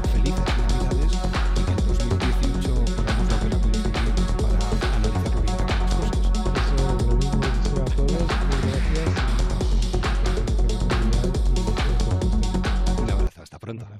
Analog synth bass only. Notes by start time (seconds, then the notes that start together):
0.15 F#1
0.37 F#1
0.69 F#1
0.80 E1
1.02 F#1
1.24 F#1
1.56 F#1
1.67 F#2
1.89 C#2
2.11 F#2
2.43 E1
2.54 F#1
2.76 F#1
2.98 F#1
3.30 F#1
3.41 F#1
3.63 F#1
3.85 F#1
4.17 F#1
4.28 E1
4.50 F#1
4.72 F#1
5.04 F#1
5.15 F#2
5.37 C#2
5.59 F#1
5.91 F#1
6.02 F#1
6.24 F#1
6.46 F#1
6.78 F#1
6.89 F#1
7.11 F#1
7.32 F#1
7.65 F#1
7.76 E1
7.98 F#1
8.19 F#1
8.52 F#1
8.63 F#2
8.85 C#2
9.06 F#2
9.39 E1
9.50 F#1
9.72 F#1
9.93 F#1
10.26 F#1
10.37 F#1
10.59 F#1
10.80 F#1
11.13 F#1
11.24 E1
11.46 F#1
11.67 F#1
12.00 F#1
12.11 F#2
12.32 C#2
12.54 F#1
12.87 F#1
12.98 F#1
13.19 F#1